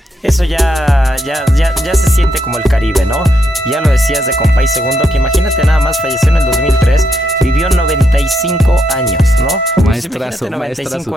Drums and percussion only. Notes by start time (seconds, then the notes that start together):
0.28 kick, djembe bass, cabasa
0.59 djembe slap, djembe bass, cabasa
0.76 cabasa
0.88 kick, cabasa
1.05 cabasa
1.18 cabasa
1.35 cabasa
1.47 kick, cabasa
1.64 cabasa
1.76 djembe slap, djembe tone, cabasa
1.93 djembe bass, cabasa
2.07 kick, cabasa
2.23 djembe tone
2.37 cabasa
2.53 cabasa
2.65 kick, djembe bass, cabasa
2.95 djembe slap, djembe tone, djembe bass, cabasa
3.13 cabasa
3.26 kick, cabasa
3.43 cabasa
3.56 cabasa
3.72 cabasa
3.85 kick, cabasa
4.02 cabasa
4.15 cabasa
4.32 djembe tone, cabasa
4.44 kick, cabasa
4.75 cabasa
4.92 cabasa
5.04 kick, djembe bass, cabasa
5.34 djembe slap, djembe bass, cabasa
5.51 cabasa
5.63 kick, cabasa
5.81 cabasa
5.94 cabasa
6.10 cabasa
6.23 kick, cabasa
6.40 cabasa
6.52 djembe slap, djembe tone, cabasa
6.68 djembe bass, cabasa
6.82 kick, cabasa
6.99 djembe tone
7.13 cabasa
7.29 cabasa
7.41 kick, djembe bass, cabasa
7.59 cabasa
7.71 djembe slap, djembe tone, djembe bass, cabasa
7.89 cabasa
8.01 kick, cabasa
8.18 cabasa
8.31 cabasa
8.48 cabasa
8.60 kick, cabasa
8.77 cabasa
8.90 cabasa
9.07 djembe tone, cabasa
9.20 kick, cabasa
9.37 cabasa
9.50 cabasa
9.67 cabasa
9.78 kick, djembe bass, cabasa